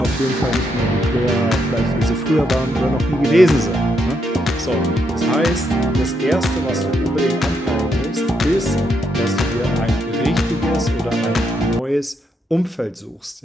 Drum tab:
CC |x---------------|----------------|----------------|----------------|
HH |----------------|----------------|-x-x-x-x-x-x-x-x|-x-x-x-x-x-x-x-x|
CP |----x-------x---|----x-------x---|----x-------x---|----x-------x---|
SD |----o-------o---|----o-------o---|----o-------o---|----o-------o---|
BD |o---o---o---o---|o---o---o---o---|o---o---o---o---|o---o---o---o---|

CC |----------------|----------------|
HH |-x-x-x-x-x-x-x-x|-x-x-x-x-x-x-x-x|
CP |----x-------x---|----x-------x---|
SD |----o-------o---|----o-------o---|
BD |o---o---o---o---|o---o---o---o---|